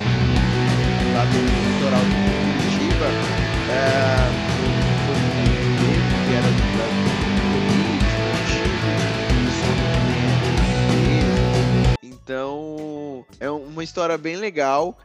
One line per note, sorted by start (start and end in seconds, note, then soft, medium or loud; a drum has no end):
0.04 0.34 B1 loud
0.04 0.34 B2 medium
0.04 0.35 F#3 loud
0.04 0.36 B3 loud
0.04 mid tom loud
0.21 floor tom loud
0.35 0.48 B1 medium
0.35 0.52 B2 medium
0.35 0.52 F#3 medium
0.35 0.53 B3 loud
0.35 0.82 D#4 loud
0.35 kick loud
0.35 crash medium
0.52 0.64 B2 medium
0.52 0.66 B2 medium
0.52 0.67 F#3 medium
0.52 0.68 B3 medium
0.52 crash medium
0.67 0.80 B1 medium
0.67 0.84 B2 medium
0.67 0.84 F#3 medium
0.67 0.84 B3 medium
0.67 snare loud
0.67 crash medium
0.83 0.95 B1 medium
0.83 0.98 B2 medium
0.83 0.99 F#3 loud
0.83 1.00 B3 loud
0.83 1.46 D#4 medium
0.83 kick medium
0.83 crash medium
0.99 1.12 F#2 medium
0.99 1.14 B2 medium
0.99 1.15 F#3 loud
0.99 1.14 B3 loud
0.99 kick medium
0.99 crash medium
1.15 1.28 B1 medium
1.15 1.29 B2 medium
1.15 1.30 F#3 medium
1.15 1.30 B3 medium
1.15 crash medium
1.30 1.44 G#1 medium
1.30 1.46 B2 medium
1.30 1.46 F#3 medium
1.30 1.46 B3 medium
1.30 snare loud
1.30 crash medium
1.47 1.59 G1 medium
1.47 1.64 G2 medium
1.47 1.63 D3 loud
1.47 1.62 G3 loud
1.47 1.95 B3 loud
1.47 1.95 D4 loud
1.47 kick loud
1.47 crash loud
1.63 1.75 G1 medium
1.63 1.78 G2 medium
1.63 1.79 D3 loud
1.63 1.81 G3 loud
1.63 crash medium
1.80 1.95 G2 medium
1.80 1.91 G2 medium
1.80 1.95 D3 medium
1.80 1.95 G3 loud
1.80 crash medium
1.95 2.07 G1 loud
1.95 2.10 G2 medium
1.95 2.11 D3 medium
1.95 2.11 G3 loud
1.95 2.75 B3 medium
1.95 2.75 D4 medium
1.95 snare loud
1.95 crash medium
2.11 2.23 G1 medium
2.11 2.28 G2 medium
2.11 2.27 D3 loud
2.11 2.27 G3 medium
2.11 kick medium
2.11 crash medium
2.27 2.39 D2 medium
2.27 2.42 G2 medium
2.27 2.42 D3 loud
2.27 2.44 G3 loud
2.27 kick loud
2.27 crash medium
2.43 2.55 G1 medium
2.43 2.59 G2 medium
2.43 2.59 D3 medium
2.43 2.58 G3 medium
2.43 crash medium
2.59 2.71 G1 loud
2.59 2.73 G2 medium
2.59 2.74 D3 medium
2.59 2.75 G3 loud
2.59 snare loud
2.59 crash medium
2.74 2.91 G1 medium
2.74 2.90 G2 medium
2.74 2.90 D3 medium
2.74 2.90 G3 medium
2.74 crash medium
2.90 3.03 A1 loud
2.90 3.07 A2 loud
2.90 3.07 E3 loud
2.90 3.06 A3 loud
2.90 3.38 C#4 loud
2.90 3.37 E4 loud
2.90 kick loud
2.90 crash medium
3.06 3.18 A2 medium
3.06 3.21 A2 medium
3.06 3.23 E3 medium
3.06 3.23 A3 medium
3.06 crash medium
3.22 3.35 A1 medium
3.22 3.39 A2 medium
3.22 3.38 E3 medium
3.22 3.38 A3 loud
3.22 snare loud
3.22 crash medium
3.37 3.50 A1 medium
3.37 3.53 A2 medium
3.37 3.54 E3 medium
3.37 3.54 A3 medium
3.37 4.18 C#4 medium
3.37 4.17 E4 medium
3.37 kick medium
3.37 crash medium
3.53 3.66 E2 loud
3.53 3.70 A2 medium
3.53 3.70 E3 loud
3.53 3.69 A3 loud
3.53 kick medium
3.53 crash medium
3.70 3.82 A1 medium
3.70 3.87 A2 medium
3.70 3.87 E3 medium
3.70 3.88 A3 medium
3.70 crash medium
3.86 3.99 A1 loud
3.86 4.05 A2 medium
3.86 4.04 E3 medium
3.86 4.03 A3 medium
3.86 snare loud
3.86 crash medium
4.02 4.14 A1 loud
4.02 4.19 A2 medium
4.02 4.19 E3 medium
4.02 4.18 A3 medium
4.02 crash medium
4.17 4.30 E1 medium
4.17 4.36 E2 loud
4.17 4.36 B2 loud
4.17 4.35 E3 loud
4.17 4.66 G#3 medium
4.17 kick loud
4.17 crash medium
4.21 4.67 B3 loud
4.21 4.65 E4 loud
4.33 4.46 E2 medium
4.33 4.52 B2 medium
4.33 4.52 E3 medium
4.33 crash medium
4.37 4.51 E2 medium
4.48 4.62 E1 medium
4.48 4.68 E2 medium
4.48 snare loud
4.48 crash medium
4.53 4.67 B2 medium
4.53 4.66 E3 loud
4.65 4.78 E1 loud
4.65 4.80 E2 medium
4.65 4.82 B2 medium
4.65 4.82 E3 medium
4.65 5.46 G#3 medium
4.65 5.49 B3 medium
4.65 5.45 E4 medium
4.65 kick medium
4.65 crash medium
4.81 4.94 B1 medium
4.81 4.99 E2 medium
4.81 4.98 B2 loud
4.81 4.97 E3 medium
4.81 kick loud
4.81 crash medium
4.98 5.10 E1 medium
4.98 5.15 E2 medium
4.98 5.15 B2 medium
4.98 5.16 E3 medium
4.98 crash medium
5.14 5.27 E1 medium
5.14 5.32 E2 medium
5.14 5.31 B2 medium
5.14 5.31 E3 loud
5.14 snare loud
5.14 crash medium
5.30 5.43 E1 medium
5.30 5.47 E2 medium
5.30 5.46 B2 medium
5.30 5.46 E3 medium
5.30 crash medium
5.46 5.58 B1 loud
5.46 5.64 B2 medium
5.46 5.94 D#3 medium
5.46 5.63 F#3 loud
5.46 5.63 B3 loud
5.46 5.93 D#4 loud
5.46 kick loud
5.46 crash medium
5.61 5.74 B2 medium
5.61 5.79 F#3 medium
5.61 5.81 B3 medium
5.61 crash medium
5.65 5.79 B2 medium
5.77 5.90 B1 medium
5.77 5.96 B2 medium
5.77 5.96 F#3 medium
5.77 5.95 B3 loud
5.77 snare loud
5.77 crash medium
5.94 6.06 B1 loud
5.94 6.12 B2 medium
5.94 6.58 D#3 medium
5.94 6.12 F#3 medium
5.94 6.13 B3 medium
5.94 6.57 D#4 medium
5.94 kick medium
5.94 crash medium
6.10 6.22 F#2 medium
6.10 6.29 B2 loud
6.10 6.29 F#3 loud
6.10 kick medium
6.10 crash medium
6.14 6.28 B3 loud
6.26 6.38 B1 medium
6.26 6.44 B3 loud
6.26 crash medium
6.30 6.43 B2 medium
6.30 6.43 F#3 medium
6.42 6.55 B1 loud
6.42 6.58 B2 medium
6.42 6.59 F#3 medium
6.42 6.59 B3 loud
6.42 snare loud
6.42 crash medium
6.58 6.70 G1 medium
6.58 6.75 G2 medium
6.58 6.75 D3 loud
6.58 7.06 B3 loud
6.58 7.07 D4 loud
6.58 kick loud
6.58 crash medium
6.62 6.74 G3 loud
6.73 6.87 G1 loud
6.73 6.90 G2 medium
6.73 6.90 D3 loud
6.73 6.90 G3 loud
6.73 crash medium
6.90 7.02 G2 medium
6.90 7.07 G2 medium
6.90 7.06 D3 loud
6.90 7.05 G3 medium
6.90 crash medium
7.06 7.18 G1 loud
7.06 7.21 G2 medium
7.06 7.22 D3 medium
7.06 7.22 G3 medium
7.06 7.87 B3 medium
7.06 7.87 D4 medium
7.06 snare loud
7.06 crash medium
7.21 7.34 G1 medium
7.21 7.38 G2 medium
7.21 7.37 D3 medium
7.21 7.37 G3 loud
7.21 kick medium
7.21 crash medium
7.37 7.50 D2 medium
7.37 7.51 G2 medium
7.37 7.52 D3 loud
7.37 7.53 G3 loud
7.37 kick medium
7.37 crash medium
7.52 7.66 G1 medium
7.52 7.70 G2 medium
7.52 7.70 D3 medium
7.52 7.68 G3 loud
7.52 crash medium
7.68 7.82 G1 loud
7.68 7.84 G2 medium
7.68 7.85 D3 medium
7.68 7.85 G3 loud
7.68 snare loud
7.68 crash medium
7.85 7.98 G1 medium
7.85 8.01 G2 medium
7.85 8.01 D3 medium
7.85 8.01 G3 medium
7.85 crash medium
8.00 8.13 A1 loud
8.00 8.16 A2 loud
8.00 8.17 E3 loud
8.00 8.15 A3 loud
8.00 8.49 C#4 loud
8.00 8.48 E4 loud
8.00 kick loud
8.00 crash medium
8.17 8.31 A2 medium
8.17 8.30 A2 loud
8.17 8.33 E3 medium
8.17 8.32 A3 medium
8.17 crash medium
8.32 8.46 A1 medium
8.32 8.50 A2 medium
8.32 8.49 E3 medium
8.32 8.47 A3 loud
8.32 snare loud
8.32 crash medium
8.48 8.62 A1 medium
8.48 8.65 A2 medium
8.48 8.66 E3 medium
8.48 8.66 A3 loud
8.48 9.29 C#4 loud
8.48 9.28 E4 medium
8.48 kick medium
8.48 crash medium
8.65 8.77 E2 medium
8.65 8.82 A2 loud
8.65 8.81 E3 loud
8.65 8.80 A3 loud
8.65 kick medium
8.65 crash medium
8.81 8.94 A1 loud
8.81 8.97 A2 medium
8.81 8.98 E3 medium
8.81 8.98 A3 loud
8.81 crash medium
8.97 9.11 A1 medium
8.97 9.14 A2 medium
8.97 9.13 E3 loud
8.97 9.12 A3 loud
8.97 snare loud
8.97 crash medium
9.13 9.27 A1 medium
9.13 9.30 A2 medium
9.13 9.29 E3 medium
9.13 9.29 A3 medium
9.13 crash medium
9.30 9.42 E1 medium
9.30 9.47 E2 medium
9.30 9.46 B2 loud
9.30 9.46 E3 loud
9.30 9.77 G#3 loud
9.30 9.78 B3 loud
9.30 9.77 E4 loud
9.30 kick loud
9.30 crash medium
9.46 9.59 E2 medium
9.46 9.60 E2 medium
9.46 9.61 B2 medium
9.46 9.61 E3 medium
9.46 crash medium
9.62 9.74 E1 loud
9.62 9.78 E2 medium
9.62 9.77 B2 medium
9.62 9.76 E3 loud
9.62 snare loud
9.62 crash medium
9.78 9.90 E1 medium
9.78 9.92 E2 medium
9.78 9.93 B2 medium
9.78 9.94 E3 loud
9.78 10.58 G#3 medium
9.78 10.58 B3 medium
9.78 10.57 E4 medium
9.78 kick medium
9.78 crash medium
9.82 10.59 E3 medium
9.94 10.06 B1 medium
9.94 10.11 E2 medium
9.94 10.11 B2 loud
9.94 10.10 E3 loud
9.94 kick medium
9.94 crash medium
10.10 10.22 E1 medium
10.10 10.27 E2 medium
10.10 10.27 B2 medium
10.10 10.28 E3 medium
10.10 crash medium
10.25 10.38 E1 loud
10.25 10.44 E2 medium
10.25 10.44 B2 medium
10.25 10.43 E3 loud
10.25 snare medium
10.42 10.57 E1 medium
10.42 10.59 E2 medium
10.42 10.58 B2 medium
10.42 10.58 E3 medium
10.42 snare loud
10.57 10.70 B1 loud
10.57 11.84 B2 loud
10.57 kick loud
10.57 crash loud
10.63 11.87 F#3 loud
10.63 11.86 B3 loud
10.75 10.86 B1 loud
10.89 11.14 B1 medium
10.89 snare loud
10.89 open hi-hat medium
11.05 kick medium
11.21 11.33 F#2 medium
11.21 kick loud
11.21 open hi-hat medium
11.37 11.49 B1 medium
11.37 kick medium
11.53 11.65 B1 loud
11.53 snare loud
11.53 open hi-hat medium
11.69 11.81 B1 medium
11.84 11.96 B1 loud
11.84 11.96 B2 loud
11.84 11.96 F#3 loud
11.84 kick loud
11.84 open hi-hat medium
11.89 11.96 B3 loud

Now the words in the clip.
E lá do litoral de Curitiba, é, ele foi muita gente preso que era da- envolvido com político. O tio do menino que some também é meio que preso. Então é uma história bem legal.